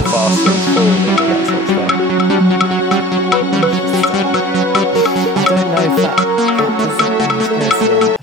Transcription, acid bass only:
X:1
M:4/4
L:1/8
Q:1/4=147
K:none
V:1 name="Acid bass" clef=bass
^F, F, G, F, F, G, F, F, | G, ^F, F, G, F, F, G, F, | ^F, G, F, F, G, F, F, G, | ^F, F, G, F, F, F, F, ^A, |
A, A, A, A, A, A, A, A, |]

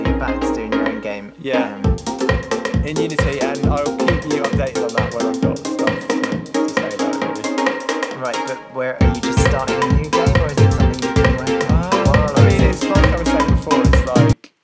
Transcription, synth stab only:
X:1
M:4/4
L:1/16
Q:"Swing 16ths" 1/4=134
K:Bblyd
V:1 name="Synth stab"
[C_D_E_AB] z [CDEAc] [CDEAB] z2 [CDEAB] z6 [CDEAB] z2 | [B,CFGA] z [B,CFGB] [B,CFGA] z2 [B,CFGA] z3 [B,CFGA] z3 [B,CFGA]2 | [B,CFGA] z [B,CFGB] [B,CFGA] z2 [B,CFGA] z3 [B,CFGA] z3 [B,CFGA]2 | [C_D_E_AB] z [CDEAc] [CDEAB] z2 [CDEAB] z3 [CDEAB] z3 [CDEAB]2 |
[C_D_E_AB] z [CDEAc] [CDEAB] z2 [CDEAB] z3 [CDEAB] z4 z | [B,CFGA] z [B,CFGB] [B,CFGA] z2 [B,CFGA] z3 [B,CFGA] z3 [B,CFGA]2 | [B,CFGA] z [B,CFGB] [B,CFGA] z2 [B,CFGA] z3 [B,CFGA] z3 [B,CFGA]2 | [C_D_E_AB] z [CDEAc] [CDEAB] z2 [CDEAB] z3 [CDEAB] z3 [CDEAB]2 |]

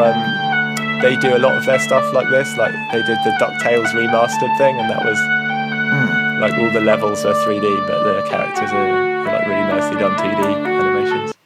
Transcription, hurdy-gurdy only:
X:1
M:6/8
L:1/8
Q:3/8=85
K:D
V:1 name="Hurdy-gurdy"
g2 f e f g | f e d f2 a | g2 f e f g | a2 g f2 g |
f3 e2 d | d4- d G | F3 E2 D | D E D F2 A |]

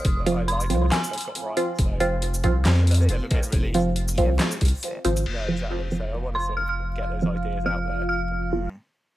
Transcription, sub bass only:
X:1
M:4/4
L:1/8
Q:"Swing 16ths" 1/4=138
K:Fm
V:1 name="Sub bass" clef=bass
F,,,3 C,, z4 | F,,,3 C,, F,,2 F,,, z | F,,,3 C,, z C,, z A,,, | F,,,8- |
F,,,8 |]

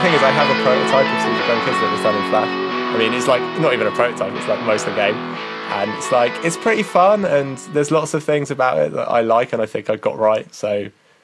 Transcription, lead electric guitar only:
X:1
M:4/4
L:1/16
Q:1/4=90
K:Emix
V:1 name="Lead electric guitar"
z2 B A F B A F B A F2 F4- | F8 z8 | z2 B A F B A F B A F2 F4- | F8 z8 |]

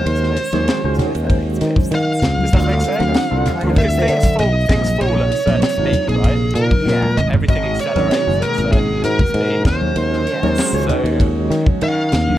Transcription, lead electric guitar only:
X:1
M:4/4
L:1/16
Q:1/4=97
K:Eblyd
V:1 name="Lead electric guitar"
c6 z6 f4 | f8 =e4 _e4 | _d4 d3 _A3 B4 e2 | e2 _d4 B2 _A2 B4 c2- |
c6 z6 f4 |]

